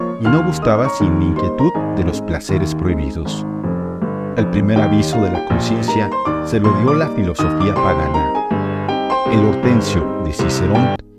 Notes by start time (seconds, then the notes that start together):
Already playing: C#5 C#6
0.25 D#2 D#3 F5 C6 F6
0.62 G#3 C4 D#4 D#5 D#6
0.85 C#5 A#5 C#6
1.00 D#2 D#3
1.36 G3 A#3 D#4 C5 C6
1.59 A#4 A#5
1.74 G#1 G#2 G#4 D#5 G#5
2.12 G#3 C4 D#4
2.49 D#2 D#3
2.88 G#3 C4 D#4
3.25 G#1 G#2
3.63 F1 F2
4.02 G1 G2
4.38 F1 F2
4.76 D#2 D#3 G4 D#5 G5
5.13 G3 A#3 D#4 F4 F5
5.35 G4 G5
5.50 A#1 A#2
5.88 G3 A#3 D#4 A#4 A#5
6.12 C5 C6
6.25 D#2 D#3 D5 D6
6.64 A#1 A#2 C5 C6
6.87 D5 D6
7.02 G3 A#3 D#4
7.39 D#2 D#3 D#5 D#6
7.60 D5 D6
7.76 C2 C3 C5 G5 C6
8.14 G3 C4 D#4 A#4 A#5
8.35 G#4 G#5
8.50 G1 G2
8.88 G3 C4 D#4 G4 G5
9.10 C5 G5 C6
9.25 C2 C3
9.63 G1 G2
10.01 G3 C4 D#4
10.39 C2 C3
10.75 G1 G2 G4 D5 G5